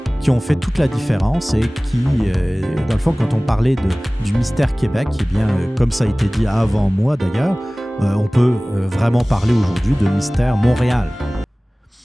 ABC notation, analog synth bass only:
X:1
M:4/4
L:1/16
Q:1/4=105
K:Dm
V:1 name="Analog synth bass" clef=bass
D,,3 F,, z D,, D,3 z D,,2 D, z D,, A,,, | D,,3 D,, z D,, D,3 z D,,2 z2 G,,,2 | C,,3 D,, z C,, C,3 z C,,2 C, z C,, G,,, | z16 |
D,,3 F,, z D,, D,3 z D,,2 D, z D,, A,,, |]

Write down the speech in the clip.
qui ont fait toute la différence et qui, euh, dans le fond, quand on parlait de, du mystère Québec, eh bien, euh, comme ça a été dit avant moi d'ailleurs, euh, on peut vraiment parler aujourd'hui de mystère Montréal.